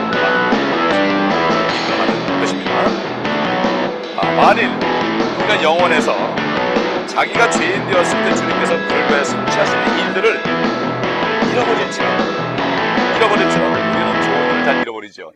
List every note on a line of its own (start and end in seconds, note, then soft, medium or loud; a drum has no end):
0.00 0.11 A1 medium
0.00 0.12 E4 medium
0.00 0.12 A4 medium
0.00 0.13 E5 medium
0.11 0.49 B1 medium
0.11 0.51 B2 loud
0.11 0.52 F#3 loud
0.11 0.51 F#4 medium
0.11 0.51 B4 medium
0.11 0.51 F#5 medium
0.11 kick loud
0.11 crash medium
0.15 0.52 B3 loud
0.52 0.70 C#2 medium
0.52 0.71 C#3 medium
0.52 0.71 G#3 medium
0.52 0.71 C#4 loud
0.52 0.90 E4 medium
0.52 0.91 A4 medium
0.52 0.91 E5 medium
0.52 snare loud
0.52 crash medium
0.71 0.89 E2 loud
0.71 0.90 E3 loud
0.71 0.91 B3 loud
0.71 0.91 E4 loud
0.90 1.27 G2 loud
0.90 1.29 G3 medium
0.90 1.29 D4 medium
0.90 1.30 D4 medium
0.90 1.29 G4 medium
0.90 1.30 G4 loud
0.90 1.30 D5 medium
0.90 kick loud
0.90 crash medium
1.10 kick medium
1.30 1.48 E2 medium
1.30 1.49 E3 loud
1.30 1.49 B3 loud
1.30 1.69 E4 medium
1.30 1.49 E4 medium
1.30 1.69 A4 medium
1.30 1.70 E5 medium
1.30 snare medium
1.49 1.68 A1 medium
1.49 1.69 A2 medium
1.49 1.69 E3 medium
1.49 1.69 A3 medium
1.49 snare medium
1.69 1.87 E1 medium
1.69 1.88 E2 medium
1.69 1.88 B2 loud
1.69 1.88 E3 loud
1.69 kick loud
1.69 crash loud
1.69 crash medium
1.89 2.07 A1 loud
1.89 2.08 A2 medium
1.89 2.08 E3 medium
1.89 2.08 A3 loud
1.89 kick loud
2.08 2.26 E1 medium
2.08 2.24 E2 medium
2.08 2.24 B2 medium
2.08 snare loud
2.08 crash medium
2.28 2.46 F#1 medium
2.28 2.47 F#2 loud
2.28 2.47 C#3 loud
2.28 2.47 F#3 loud
2.28 kick loud
2.47 muted distorted electric guitar stroke medium
2.47 muted fingered electric bass stroke soft
2.47 crash medium
2.65 2.84 B1 loud
2.65 2.85 B2 medium
2.65 2.85 F#3 loud
2.65 2.86 B3 loud
2.65 kick loud
2.85 muted distorted electric guitar stroke medium
2.85 muted fingered electric bass stroke soft
2.85 snare loud
2.85 crash medium
3.05 3.24 E1 medium
3.05 3.21 E2 medium
3.05 3.21 B2 medium
3.24 3.43 D2 medium
3.24 3.44 D3 loud
3.24 3.44 A3 loud
3.24 3.44 D4 loud
3.24 kick loud
3.24 crash medium
3.45 3.81 B1 medium
3.45 3.83 B2 medium
3.45 3.84 F#3 loud
3.45 3.84 B3 loud
3.45 kick medium
3.64 snare loud
3.64 crash medium
3.84 muted fingered electric bass stroke soft
3.84 muted distorted electric guitar stroke medium
4.03 crash medium
4.22 4.41 E2 medium
4.22 4.42 E3 loud
4.22 4.42 B3 medium
4.22 4.42 E4 loud
4.22 kick loud
4.42 4.60 E1 medium
4.42 4.58 E2 medium
4.42 4.58 B2 medium
4.42 snare loud
4.42 crash soft
4.62 4.80 E1 medium
4.62 4.77 E2 medium
4.62 4.78 B2 medium
4.81 5.00 E1 loud
4.81 5.00 E2 loud
4.81 5.01 B2 loud
4.81 5.01 E3 loud
4.81 kick loud
4.81 crash medium
5.01 5.19 A1 medium
5.01 5.20 A2 medium
5.01 5.21 E3 loud
5.01 5.21 A3 loud
5.01 kick loud
5.20 5.38 E1 medium
5.20 5.37 E2 medium
5.20 5.37 B2 medium
5.20 snare loud
5.20 crash medium
5.39 5.58 F#1 loud
5.39 5.59 F#2 medium
5.39 5.59 C#3 loud
5.39 5.60 F#3 loud
5.39 kick loud
5.59 muted distorted electric guitar stroke medium
5.59 muted fingered electric bass stroke soft
5.59 crash medium
5.79 5.97 B1 medium
5.79 5.98 B2 medium
5.79 5.98 F#3 medium
5.79 5.98 B3 loud
5.79 kick loud
5.99 muted distorted electric guitar stroke medium
5.99 muted fingered electric bass stroke soft
5.99 snare medium
5.99 crash medium
6.18 6.37 E1 medium
6.18 6.34 E2 medium
6.18 6.34 B2 medium
6.37 6.56 D2 medium
6.37 6.56 D3 medium
6.37 6.55 A3 loud
6.37 6.57 D4 loud
6.37 kick loud
6.37 crash medium
6.56 6.93 B1 medium
6.56 6.95 B2 medium
6.56 6.95 F#3 loud
6.56 6.95 B3 medium
6.56 kick loud
6.76 snare loud
6.76 crash medium
6.96 muted distorted electric guitar stroke medium
6.96 muted fingered electric bass stroke soft
7.16 crash medium
7.35 7.53 E2 medium
7.35 7.54 E3 loud
7.35 7.54 B3 medium
7.35 7.54 E4 medium
7.35 kick loud
7.55 7.72 E1 medium
7.55 7.70 E2 medium
7.55 7.71 B2 medium
7.55 snare loud
7.55 crash soft
7.73 7.91 E1 medium
7.73 7.89 E2 medium
7.73 7.90 B2 medium
7.93 8.11 E1 medium
7.93 8.12 E2 medium
7.93 8.11 B2 loud
7.93 8.11 E3 loud
7.93 9.64 G#4 medium
7.93 9.65 B4 medium
7.93 9.65 E5 medium
7.93 kick loud
7.93 crash medium
8.12 8.30 A1 medium
8.12 8.31 A2 medium
8.12 8.31 E3 loud
8.12 8.32 A3 medium
8.12 kick loud
8.31 8.50 E1 medium
8.31 8.48 E2 medium
8.31 8.47 B2 medium
8.31 snare loud
8.31 crash medium
8.50 8.69 F#1 medium
8.50 8.69 F#2 loud
8.50 8.69 C#3 loud
8.50 8.70 F#3 medium
8.50 kick loud
8.69 muted distorted electric guitar stroke medium
8.69 muted fingered electric bass stroke soft
8.69 crash medium
8.89 9.08 B1 medium
8.89 9.08 B2 medium
8.89 9.09 F#3 loud
8.89 9.09 B3 loud
8.89 kick loud
9.08 muted distorted electric guitar stroke medium
9.08 muted fingered electric bass stroke soft
9.08 snare loud
9.08 crash medium
9.28 9.47 E1 medium
9.28 9.44 E2 medium
9.28 9.44 B2 medium
9.46 9.66 D2 medium
9.46 9.65 D3 loud
9.46 9.67 A3 loud
9.46 9.67 D4 loud
9.46 kick loud
9.46 crash medium
9.66 10.04 B1 medium
9.66 10.05 B2 loud
9.66 10.06 F#3 loud
9.66 10.06 B3 loud
9.66 10.07 F#4 medium
9.66 10.07 B4 medium
9.66 10.07 F#5 medium
9.66 kick medium
9.87 snare loud
9.87 crash medium
10.06 13.13 G#4 medium
10.06 13.13 B4 medium
10.06 muted distorted electric guitar stroke medium
10.06 muted fingered electric bass stroke soft
10.10 13.14 E5 medium
10.25 crash medium
10.45 10.63 E2 medium
10.45 10.63 E3 medium
10.45 10.65 B3 loud
10.45 10.65 E4 loud
10.45 kick loud
10.63 10.83 E1 medium
10.63 10.79 E2 medium
10.63 10.80 B2 medium
10.63 snare loud
10.63 crash soft
10.83 11.02 E1 medium
10.83 10.99 E2 medium
10.83 10.99 B2 medium
11.02 11.22 E1 loud
11.02 11.22 E2 loud
11.02 11.22 B2 loud
11.02 11.22 E3 loud
11.02 kick loud
11.02 crash medium
11.23 11.41 A1 medium
11.23 11.42 A2 loud
11.23 11.42 E3 loud
11.23 11.42 A3 loud
11.23 kick loud
11.42 11.60 E1 medium
11.42 11.58 E2 medium
11.42 11.58 B2 medium
11.42 snare loud
11.42 crash medium
11.62 11.80 F#1 loud
11.62 11.80 F#2 loud
11.62 11.81 C#3 loud
11.62 11.81 F#3 loud
11.62 kick loud
11.80 muted fingered electric bass stroke soft
11.80 muted distorted electric guitar stroke medium
11.80 crash medium
11.99 12.18 B1 medium
11.99 12.19 B2 loud
11.99 12.19 F#3 loud
11.99 12.19 B3 loud
11.99 kick loud
12.19 muted fingered electric bass stroke soft
12.19 muted distorted electric guitar stroke medium
12.19 snare loud
12.19 crash medium
12.37 12.56 E1 medium
12.37 12.54 E2 medium
12.37 12.55 B2 medium
12.58 12.76 F#1 medium
12.58 12.77 F#2 loud
12.58 12.76 C#3 loud
12.58 12.76 F#3 medium
12.58 kick loud
12.58 crash medium
12.76 12.96 A1 medium
12.76 12.95 A2 medium
12.76 12.96 E3 loud
12.76 12.96 A3 loud
12.76 kick loud
12.96 13.15 B1 medium
12.96 13.15 B2 medium
12.96 13.15 F#3 medium
12.96 13.16 B3 loud
12.96 snare loud
12.96 crash medium
13.15 13.33 E1 medium
13.15 13.34 E2 medium
13.15 13.34 B2 loud
13.15 13.33 E3 loud
13.15 13.74 G#4 medium
13.15 13.74 B4 medium
13.15 13.72 E5 medium
13.15 kick loud
13.34 13.71 E2 medium
13.34 13.73 E3 medium
13.34 13.74 B3 loud
13.34 13.74 E4 loud
13.34 snare medium
13.56 high tom medium
13.72 14.10 A1 medium
13.72 14.12 A2 medium
13.72 14.13 E3 loud
13.72 14.13 A3 loud
13.72 14.12 E4 medium
13.72 14.12 A4 medium
13.72 14.12 E5 medium
13.72 mid tom medium
13.93 floor tom medium
14.12 14.50 E2 loud
14.12 14.34 B2 loud
14.12 14.32 E3 loud
14.12 14.84 G#4 medium
14.12 14.84 B4 medium
14.12 14.84 E5 loud
14.32 14.51 B2 medium
14.32 14.53 E3 medium
14.51 14.84 E2 medium
14.51 14.72 B2 medium
14.51 14.70 E3 medium
14.71 14.84 B2 medium
14.71 14.84 E3 medium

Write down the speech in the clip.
많은 사람들을 주님께로 인도하는 것입니다. 아, 만일 우리가 영원에서 자기가 죄인 되었을 때 주님께서 그를 위해 성취하시는 일들을 잃어버릴지라도 잃어버릴지라도 우리는 좋은 일을 잘 잃어버리죠.